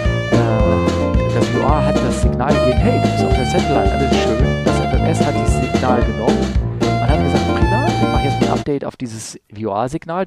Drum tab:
SD |--o---o--oo---oo|--o---o-o-o-oooo|--o---o--oo---oo|--o---o---o--ooo|
BD |o---o---o---o---|o---o---o---o---|o---o---o---o---|o---o---o---o---|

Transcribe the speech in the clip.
Äh, das VOA hat das Signal gegeben, hey, du bist auf der Centerline, alles ist schön. Das FMS hat dieses Signal genommen und hat gesagt, prima, ich mache jetzt mal ein Update auf dieses VOA-Signal.